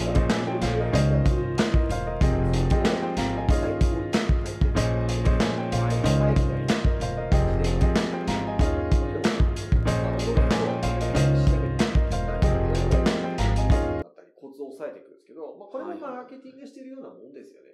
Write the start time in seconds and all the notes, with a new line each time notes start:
Already playing: A#1 A#2 F3 C#4 G#4 C5 D#5
0.14 A#2 F3 C#4 G#4 C5 D#5, kick, closed hi-hat
0.30 G#5, snare, clap, closed hi-hat
0.47 C#5 G5
0.61 A#1 C5 F5, snare, closed hi-hat
0.80 A#4 D#5
0.92 C#2 D#3 C#4 F4 C5 D#5, closed hi-hat
1.26 C2, kick, closed hi-hat
1.58 snare, clap, closed hi-hat
1.74 A#4 D#5, kick
1.89 E1 C5 F5, closed hi-hat
2.06 A#4 D#5
2.21 F1 F3 C4 G4 G#4 D#5, kick, closed hi-hat
2.53 closed hi-hat
2.70 F3 C4 G4 G#4 D#5, kick, closed hi-hat
2.85 snare, clap, closed hi-hat
3.02 C5 G5
3.17 G#1 F5 A#5, snare, closed hi-hat
3.36 D#5 G#5
3.49 D#2 D#3 C#4 F4 G#4 D#5, kick, closed hi-hat
3.81 kick, closed hi-hat
4.13 snare, clap, closed hi-hat
4.29 kick
4.46 closed hi-hat
4.61 A1, kick
4.75 A#1 A#2 F3 C#4 G#4 C5 D#5, closed hi-hat
5.09 closed hi-hat
5.24 A#2 F3 C#4 G#4 C5 D#5, kick, closed hi-hat
5.40 D#5 G#5, snare, clap, closed hi-hat
5.58 C#5 G5
5.72 A#1 C5 F5, closed hi-hat
5.90 A#4 D#5, closed hi-hat
6.03 C#2 D#3 C#4 F4 C5 D#5, closed hi-hat
6.36 C2, kick, closed hi-hat
6.69 snare, clap, closed hi-hat
6.85 A#4 D#5, kick
7.00 E1 C5 F5, closed hi-hat
7.17 A#4 D#5
7.31 F1 F3 C4 G4 G#4 D#5, kick, closed hi-hat
7.64 closed hi-hat
7.81 F3 C4 G4 G#4 D#5, kick, closed hi-hat
7.96 snare, clap, closed hi-hat
8.13 C5 G5
8.28 G#1 F5 A#5, snare, closed hi-hat
8.47 D#5 G#5
8.59 D#2 D#3 C#4 F4 G#4 D#5, kick, closed hi-hat
8.92 kick, closed hi-hat
9.24 snare, clap, closed hi-hat
9.40 kick
9.56 closed hi-hat
9.72 A1, kick
9.85 A#1 A#2 F3 C#4 G#4 C5 D#5, closed hi-hat
10.19 closed hi-hat
10.35 A#2 F3 C#4 G#4 C5 D#5, kick
10.51 D#5 G#5, snare, clap, closed hi-hat
10.68 C#5 G5
10.83 A#1 C5 F5, closed hi-hat
11.01 A#4 D#5, closed hi-hat
11.13 C#2 D#3 C#4 F4 C5 D#5, closed hi-hat
11.47 kick, closed hi-hat
11.79 snare, clap, closed hi-hat
11.95 A#4 D#5, kick
12.10 E1 C5 F5, closed hi-hat
12.28 A#4 D#5
12.42 F1 F3 C4 G4 G#4 D#5, kick, closed hi-hat
12.75 closed hi-hat
12.91 F3 C4 G4 G#4 D#5, kick, closed hi-hat
13.06 snare, clap, closed hi-hat
13.23 C5 G5
13.38 G#1 F5 A#5, snare, closed hi-hat
13.56 D#5 G#5, closed hi-hat
13.70 D#2 D#3 C#4 F4 G#4 D#5, kick, closed hi-hat